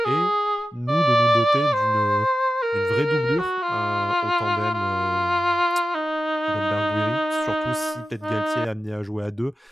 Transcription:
0.05 G#4
0.88 D5
1.73 C5
2.63 A#4
3.39 F#4
3.62 F4
4.74 F4
5.95 D#4
8.23 D#4

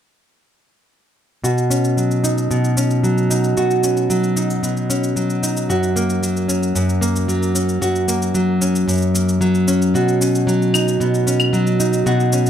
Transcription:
1.43 B2 F#4, cabasa
1.58 cabasa
1.70 C#4, cabasa
1.85 cabasa
1.97 F#3, cabasa
2.11 cabasa
2.24 D#4, cabasa
2.38 cabasa
2.51 B2, cabasa
2.64 cabasa
2.77 C#4, cabasa
2.91 cabasa
3.03 F#3, cabasa
3.18 cabasa
3.30 D#4, cabasa
3.44 cabasa
3.57 B2 F#4, cabasa
3.71 cabasa
3.83 C#4, cabasa
3.97 cabasa
4.10 F#3, cabasa
4.24 cabasa
4.36 D#4, cabasa
4.50 cabasa
4.63 B2, cabasa
4.77 cabasa
4.90 C#4, cabasa
5.04 cabasa
5.16 F#3, cabasa
5.30 cabasa
5.43 D#4, cabasa
5.57 cabasa
5.69 F#2 F#4, cabasa
5.83 cabasa
5.96 A#3, cabasa
6.10 cabasa
6.22 F#3, cabasa
6.37 cabasa
6.48 C#4, cabasa
6.63 cabasa
6.75 F#2, cabasa
6.89 cabasa
7.01 A#3, cabasa
7.16 cabasa
7.28 F#3, cabasa
7.43 cabasa
7.55 C#4, cabasa
7.69 cabasa
7.81 F#2 F#4, cabasa
7.95 cabasa
8.08 A#3, cabasa
8.22 cabasa
8.35 F#3, cabasa
8.61 C#4, cabasa
8.76 cabasa
8.88 F#2, cabasa
8.91 cabasa
8.95 cabasa
8.98 cabasa
9.00 cabasa
9.02 cabasa
9.14 A#3, cabasa
9.29 cabasa
9.41 F#3, cabasa
9.55 cabasa
9.68 C#4, cabasa
9.82 cabasa
9.94 B2 F#4, cabasa
10.08 cabasa
10.21 C#4, cabasa
10.35 cabasa
10.47 F#3, cabasa
10.62 cabasa
10.74 D#4, cabasa, claves
10.88 cabasa
11.00 B2, cabasa
11.14 cabasa
11.27 C#4, cabasa
11.40 cabasa, claves
11.53 F#3, cabasa
11.67 cabasa
11.80 D#4, cabasa
11.93 cabasa
12.06 B2 F#4, cabasa
12.20 cabasa
12.33 C#4, cabasa
12.46 cabasa

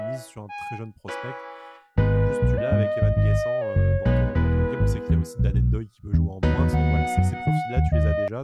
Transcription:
Already playing: E3 C#4 B4 E5
0.49 G#5
1.08 E3 C#4 B4
1.97 G#1 G#3 B3 D#4 B4
2.42 B1
2.57 D#5, muted fingered electric bass stroke
2.72 G#2
3.02 G#1
3.16 G#1 D#5
3.61 C#5
3.76 F#1
4.05 B1 G#3 B3 D#4 B4 C#5
4.28 C#5
4.35 E1 G#3 B3 E4 B4
4.80 G#1
4.95 muted fingered electric bass stroke
5.10 E2
5.39 B1
5.54 B1
6.13 E2
6.43 D#2 F#3 B3 D#4 B4
6.58 E2
6.73 D#2 F#5
7.17 F#2
7.32 F#5, muted fingered electric bass stroke
7.47 D#3
7.77 D#2
7.92 D#2 D#5

